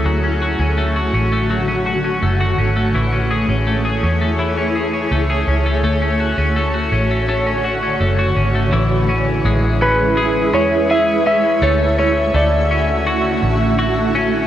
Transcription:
Already playing: A3 C#4 G#4 C#5
0.05 D2 D3 F#3 F#4
0.24 C#4
0.42 F#4
0.59 D2 C#4
0.78 A3
0.96 F#4
1.13 A1 C#4
1.32 A3
1.50 F#3
1.68 C#4
1.86 F#4
2.04 C#4
2.22 F#1 A3
2.41 F#4
2.58 G#1 C#4
2.76 A3
2.94 A1 E3 A3 E4 G#4 C#5
3.13 C#4
3.31 G#4
3.48 A1 C#4
3.67 A3
3.85 G#4
4.03 E2 C#4
4.21 A3
4.39 E3
4.57 C#4
4.75 G#4
4.94 C#4
5.11 C#2 A3
5.30 G#4
5.47 C#2 C#4
5.66 A3
5.83 D2 D3 A3 F#4
6.02 C#4
6.20 F#4
6.38 D2 C#4
6.56 A3
6.74 F#4
6.92 A1 C#4
7.11 A3
7.29 A3
7.46 C#4
7.64 F#4
7.83 C#4
8.00 F#1 A3
8.19 F#4
8.36 G#1 C#4
8.55 A3
8.72 A1 E3 G#3 E4 G#4 B4 E5
9.09 C#4
9.45 A1 G#3
9.81 C#4 B4
10.17 G#4
10.53 E2 C#4 C#5
10.90 G#4 E5
11.26 C#4 E5
11.62 D2 D3 A3 E4 F#4 C#5
11.98 C#4 C#5
12.34 D2 A3 D5
12.71 C#4
13.07 F#4
13.43 A1
13.79 F#4
14.15 C#4

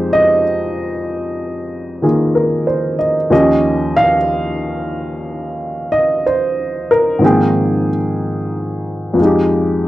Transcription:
Already playing: F2 F3 G#3 D#4 G4 C5
0.13 D#5
2.02 D#3 A#3 F4 G#4
2.35 A#4
2.67 C5
2.99 D#5
3.30 D#2 D#3 F3 C#4 G4 D#5
3.97 F5
5.92 D#5
6.26 C5
6.91 A#4
7.19 G#2 D#3 F3 A#3 C4
7.24 G#4 G5
9.14 F2 F3
9.20 G#3 D#4
9.25 G4

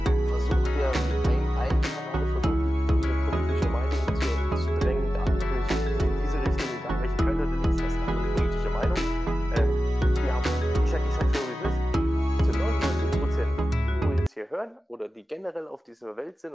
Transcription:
Already playing: G#3 B3 E4 B5
0.06 B1 B2 D#3 B3 C#4 F#4 G#4 C#5 D#5, kick, closed hi-hat
0.51 D#3 B3 C#4 F#4, kick
0.65 F#3 C#4 D#4, closed hi-hat
0.94 C#2 D#3 F#3 B3 C#4 F#4 B4, snare, clap
1.11 G#4
1.24 B1 D#3 B3 C#4 F#4, kick, closed hi-hat
1.70 B1 D#3 B3 C#4 F#4, kick, cross-stick
1.84 D#4, snare, clap, closed hi-hat
2.14 B1 D#3 B3 C#4 F#4
2.43 C#2 C#3 E3 G#3 C#4 E4 G#4 E5 C#6, kick, closed hi-hat
2.89 E3 G#3 C#4 E4 G#4, kick
3.03 G#3 C#4 E4, closed hi-hat
3.32 D#2 E3 G#3 C#4 F#4 G#4
3.49 G#4
3.62 C#2 E3 G#3 C#4 G#4, kick, closed hi-hat
3.92 snare
4.08 C#2 E3 G#3 C#4 G#4, kick, cross-stick
4.22 E4, snare, clap, closed hi-hat
4.38 F#4
4.51 D#2 E3 G#3 C#4 G#4
4.68 G#4
4.81 F#1 F#2 E3 A3 C#4 F#4 G#4 A5, kick, closed hi-hat
5.26 E3 A3 C#4 F#4, kick
5.41 E3 A3 E4, closed hi-hat
5.70 A1 E3 A3 C#4 F#4 A4, snare, clap
5.86 G#4
6.00 F#1 C#3 E3 A3 C#4 F#4, kick, closed hi-hat
6.45 F#1 E3 A3 C#4 F#4, kick, cross-stick
6.59 E4, snare, clap, closed hi-hat
6.89 F#1 E3 A3 C#4 F#4
7.19 E1 E3 G#3 B3 E4 G#4 B4 E5 B5, kick, closed hi-hat
7.64 E3 G#3 B3 E4 G#4, kick
7.78 G#3 B3 E4, closed hi-hat
8.08 F#1 E3 G#3 B3 F#4 G#4
8.24 G#4
8.37 E1 E3 G#3 B3 G#4, kick, closed hi-hat
8.83 E1 E3 G#3 B3 G#4, kick, cross-stick
8.97 E4, snare, clap, closed hi-hat
9.27 F#1 E3 G#3 B3 G#4
9.56 B1 B2 D#3 B3 C#4 F#4 G#4 C#5 D#5, kick, closed hi-hat
10.02 D#3 B3 C#4 F#4, kick
10.16 F#3 C#4 D#4, closed hi-hat
10.45 D#2 D#3 F#3 B3 C#4 F#4 B4, snare, clap
10.62 G#4
10.75 B1 D#3 B3 C#4 F#4, kick, closed hi-hat
11.20 B1 D#3 B3 C#4 F#4, kick, cross-stick
11.34 D#4, snare, clap, closed hi-hat
11.64 B1 D#3 B3 C#4 F#4
11.94 C#2 C#3 E3 G#3 C#4 E4 G#4 C#5 E5 C#6, kick, closed hi-hat
12.39 E3 G#3 C#4 E4 G#4, kick
12.53 G#3 C#4 E4, closed hi-hat
12.82 D#2 E3 G#3 C#4 F#4 G#4, snare, clap
12.99 G#4
13.13 C#2 E3 G#3 C#4 G#4, kick, closed hi-hat, high tom
13.58 C#2 E3 G#3 C#4 G#4
13.72 E4, closed hi-hat, mid tom
13.88 F#4
14.02 D#2 E3 G#3 C#4 G#4, floor tom
14.18 G#4, floor tom

